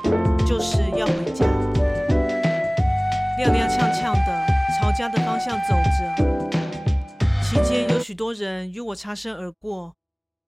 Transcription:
0.04 1.04 F1 medium
0.04 1.01 F3 medium
0.04 1.01 A3 medium
0.04 0.39 C4 medium
0.04 0.39 E4 medium
0.04 0.13 G#4 medium
0.04 closed hi-hat medium
0.04 low conga medium
0.04 maracas soft
0.12 0.43 A4 medium
0.25 kick medium
0.25 maracas medium
0.39 kick medium
0.39 closed hi-hat medium
0.39 high conga soft
0.39 maracas medium
0.59 0.73 A4 soft
0.59 0.72 F5 medium
0.59 maracas soft
0.71 0.92 G4 medium
0.71 0.92 E5 medium
0.71 kick medium
0.71 closed hi-hat medium
0.71 maracas soft
0.92 1.06 F4 medium
0.92 1.06 D5 medium
0.92 high conga medium
0.92 maracas soft
1.06 1.26 E4 medium
1.06 1.26 C5 medium
1.06 snare loud
1.06 closed hi-hat medium
1.06 high conga soft
1.06 maracas medium
1.26 1.59 C4 medium
1.26 1.40 A4 medium
1.26 closed hi-hat soft
1.26 high conga medium
1.26 maracas soft
1.39 1.94 G1 medium
1.39 1.97 G3 medium
1.39 1.98 B3 medium
1.39 1.98 D4 medium
1.39 1.98 F#4 medium
1.39 1.98 A4 loud
1.39 kick medium
1.39 closed hi-hat medium
1.39 low conga medium
1.39 maracas soft
1.61 maracas soft
1.74 2.13 D5 medium
1.74 kick loud
1.74 closed hi-hat medium
1.74 maracas medium
1.95 high conga medium
1.95 maracas soft
2.08 2.34 G3 medium
2.08 2.35 B3 medium
2.08 2.35 D4 medium
2.08 2.35 F#4 medium
2.08 2.36 B4 medium
2.08 2.81 E5 loud
2.08 kick medium
2.08 closed hi-hat medium
2.08 maracas soft
2.29 closed hi-hat medium
2.29 maracas soft
2.43 snare loud
2.43 closed hi-hat medium
2.43 maracas medium
2.64 muted upright bass stroke soft
2.64 maracas soft
2.77 3.76 G1 medium
2.77 3.47 F#5 loud
2.77 kick medium
2.77 closed hi-hat medium
2.77 low conga medium
2.77 maracas soft
2.98 maracas soft
3.12 closed hi-hat medium
3.12 high conga soft
3.12 maracas medium
3.32 maracas soft
3.44 3.95 G3 medium
3.44 3.96 B3 medium
3.44 3.96 D4 medium
3.44 3.96 F#4 medium
3.44 3.97 A4 medium
3.44 4.17 F#5 loud
3.44 kick medium
3.44 closed hi-hat medium
3.44 maracas soft
3.67 high conga medium
3.67 maracas soft
3.79 snare loud
3.79 closed hi-hat medium
3.79 high conga soft
3.79 maracas medium
4.00 closed hi-hat soft
4.00 high conga medium
4.00 maracas soft
4.14 5.17 G5 loud
4.14 kick medium
4.14 closed hi-hat medium
4.14 low conga medium
4.14 maracas soft
4.35 maracas soft
4.48 kick loud
4.48 closed hi-hat medium
4.48 maracas medium
4.68 high conga medium
4.68 maracas soft
4.82 kick medium
4.82 closed hi-hat medium
4.82 maracas soft
5.03 maracas soft
5.16 5.49 F#5 medium
5.16 snare loud
5.16 closed hi-hat medium
5.16 maracas medium
5.37 maracas soft
5.49 6.49 G5 medium
5.49 closed hi-hat medium
5.49 low conga medium
5.49 maracas soft
5.71 kick loud
5.71 maracas soft
5.84 kick medium
5.84 closed hi-hat medium
5.84 high conga medium
5.84 maracas medium
6.05 maracas soft
6.17 7.15 G3 medium
6.17 7.15 C4 medium
6.17 7.15 D4 medium
6.17 7.16 E4 medium
6.17 7.16 B4 medium
6.17 kick medium
6.17 closed hi-hat medium
6.17 low conga medium
6.17 maracas soft
6.40 high conga medium
6.40 maracas soft
6.52 snare loud
6.52 closed hi-hat medium
6.52 high conga soft
6.52 maracas medium
6.72 closed hi-hat soft
6.72 high conga medium
6.72 maracas soft
6.86 kick medium
6.86 closed hi-hat medium
6.86 low conga medium
6.86 maracas soft
7.08 maracas soft
7.20 7.48 G1 loud
7.20 kick loud
7.20 closed hi-hat medium
7.20 crash medium
7.20 maracas medium
7.42 high conga medium
7.42 maracas soft
7.55 8.03 F#3 medium
7.55 8.03 A3 medium
7.55 8.03 B3 medium
7.55 7.91 D5 medium
7.55 kick medium
7.55 closed hi-hat medium
7.55 maracas soft
7.75 closed hi-hat soft
7.75 maracas soft
7.89 8.04 B4 medium
7.89 snare loud
7.89 closed hi-hat medium
7.89 maracas medium

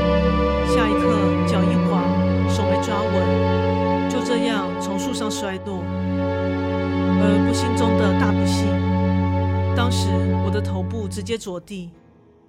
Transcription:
0.00 0.90 C#2 soft
0.00 0.36 F3 medium
0.00 1.95 D4 medium
0.00 1.96 B4 medium
0.00 0.85 D5 medium
0.37 0.88 F3 medium
0.89 5.40 F#2 soft
0.89 1.97 F3 medium
0.89 5.40 C#5 soft
1.99 5.04 F#3 soft
1.99 5.40 C#4 soft
1.99 5.41 A4 soft
5.71 10.44 F#2 soft
5.71 10.44 F#3 medium
5.71 10.43 C#4 soft
5.71 10.44 A4 soft
5.71 10.43 C#5 soft

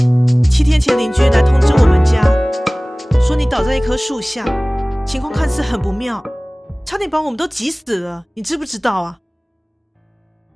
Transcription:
0.00 0.44 B2 medium
0.00 1.71 G#3 medium
0.00 0.83 C#4 medium
0.00 0.85 D4 medium
0.00 0.87 F#4 medium
0.00 0.83 B4 loud
0.28 shaker soft
0.43 0.81 B1 medium
0.43 shaker medium
0.71 shaker soft
0.88 1.17 F#4 medium
0.88 1.16 B4 medium
0.88 cross-stick loud
0.88 closed hi-hat medium
0.88 shaker medium
1.17 1.30 C#2 loud
1.17 1.33 G#4 medium
1.17 1.33 C#5 medium
1.17 shaker soft
1.33 1.71 C#2 medium
1.33 1.61 F#4 medium
1.33 1.61 B4 medium
1.33 shaker soft
1.61 2.05 D4 medium
1.61 2.04 G#4 medium
1.61 shaker medium
1.74 2.16 D2 loud
1.74 4.40 A3 medium
1.74 kick loud
1.74 closed hi-hat medium
1.74 shaker medium
1.78 4.42 B3 medium
1.83 4.45 E4 medium
1.83 4.47 F#4 medium
2.06 shaker soft
2.23 3.09 C#5 medium
2.23 kick medium
2.23 shaker soft
2.53 shaker soft
2.66 cross-stick loud
2.66 closed hi-hat medium
2.66 shaker medium
2.99 shaker medium
3.11 3.50 B1 medium
3.11 3.55 B4 medium
3.11 kick loud
3.11 shaker soft
3.55 3.95 E1 loud
3.55 4.50 A4 medium
3.55 closed hi-hat medium
3.55 shaker medium
3.86 shaker soft
4.02 shaker soft
4.29 shaker soft
4.44 5.23 F#1 loud
4.44 5.34 A#3 medium
4.44 5.33 C#4 medium
4.44 5.36 E4 medium
4.44 5.39 G4 medium
4.44 cross-stick loud
4.44 closed hi-hat medium
4.44 shaker medium
4.50 4.57 F#4 soft
4.56 5.41 G4 medium
4.78 shaker soft
4.91 shaker soft
5.30 7.97 G#3 medium
5.34 5.74 B1 loud
5.34 8.00 C#4 medium
5.34 6.26 B4 medium
5.34 kick loud
5.34 closed hi-hat medium
5.38 8.02 D4 medium
5.43 5.48 F4 medium
5.49 8.07 F#4 medium
5.81 kick medium
6.25 8.01 C#5 medium
6.25 cross-stick loud
6.25 closed hi-hat medium
6.69 7.08 F#1 medium
6.69 kick medium
8.00 8.92 G#3 medium
8.00 8.93 C#4 soft
8.05 8.94 D4 soft
8.05 8.95 G#4 medium

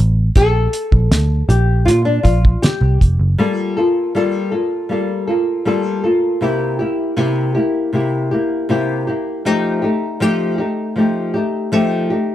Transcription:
0.00 0.29 A1 medium
0.35 0.66 A#1 loud
0.35 1.48 A4 loud
0.35 kick loud
0.35 closed hi-hat medium
0.73 closed hi-hat medium
0.92 1.08 A#1 medium
0.92 kick loud
1.11 1.42 D2 medium
1.11 snare loud
1.11 closed hi-hat medium
1.49 1.88 A#1 medium
1.49 1.84 G4 medium
1.49 closed hi-hat medium
1.85 2.17 A#2 loud
1.85 2.05 F4 medium
1.85 snare soft
1.85 closed hi-hat medium
2.05 2.23 D4 medium
2.23 2.55 A#1 loud
2.23 2.63 F4 medium
2.23 kick medium
2.23 closed hi-hat medium
2.45 kick medium
2.62 2.98 G4 medium
2.62 snare loud
2.62 closed hi-hat loud
2.81 2.97 C2 medium
3.01 3.17 F1 medium
3.01 kick medium
3.01 closed hi-hat medium
3.19 3.35 F#1 medium
3.38 3.77 G3 medium
3.38 3.77 A#3 medium
3.38 3.77 F4 medium
3.38 3.76 A4 medium
3.77 4.14 A#3 soft
3.77 4.15 F4 medium
3.77 4.15 A4 medium
4.15 4.53 G3 medium
4.15 4.53 A#3 medium
4.15 4.52 F4 medium
4.15 4.50 A4 loud
4.52 4.89 A#3 soft
4.52 4.90 F4 soft
4.52 4.90 A4 medium
4.89 5.28 G3 medium
4.89 5.29 A#3 medium
4.89 5.28 F4 medium
4.89 5.26 A4 medium
5.27 5.65 A#3 soft
5.27 5.66 F4 medium
5.27 5.66 A4 medium
5.65 6.04 G3 medium
5.65 6.04 A#3 medium
5.65 6.04 F4 medium
5.65 6.02 A4 loud
6.04 6.41 A#3 soft
6.04 6.42 F4 medium
6.04 6.42 A4 medium
6.41 6.80 C3 medium
6.41 6.80 A#3 medium
6.41 6.79 E4 loud
6.41 6.78 G4 loud
6.79 7.16 A#3 soft
6.79 7.17 E4 medium
6.79 7.17 G4 medium
7.17 7.55 C3 medium
7.17 7.56 A#3 medium
7.17 7.55 E4 medium
7.17 7.53 G4 medium
7.55 7.92 A#3 soft
7.55 7.93 E4 medium
7.55 7.93 G4 medium
7.93 8.31 C3 medium
7.93 8.32 A#3 medium
7.93 8.31 E4 medium
7.93 8.30 G4 medium
8.31 8.69 A#3 medium
8.31 8.69 E4 medium
8.31 8.70 G4 medium
8.69 9.07 C3 medium
8.69 9.08 A#3 medium
8.69 9.07 E4 medium
8.69 9.06 G4 medium
9.07 9.45 A#3 soft
9.07 9.46 E4 soft
9.07 9.46 G4 medium
9.45 9.83 F3 medium
9.45 9.83 A3 medium
9.45 9.82 D#4 medium
9.45 9.81 G4 medium
9.82 10.20 A3 medium
9.82 10.21 D#4 medium
9.82 10.21 G4 medium
10.20 10.59 F3 medium
10.20 10.59 A3 medium
10.20 10.58 D#4 medium
10.20 10.57 G4 loud
10.58 10.96 A3 soft
10.58 10.96 D#4 soft
10.58 10.97 G4 medium
10.96 11.35 F3 medium
10.96 11.35 A3 medium
10.96 11.34 D#4 medium
10.96 11.33 G4 medium
11.34 11.71 A3 medium
11.34 11.72 D#4 medium
11.34 11.73 G4 medium
11.72 12.11 F3 medium
11.72 12.11 A3 loud
11.72 12.11 D#4 loud
11.72 12.09 G4 loud
12.10 12.35 A3 soft
12.10 12.35 D#4 soft
12.10 12.35 G4 medium

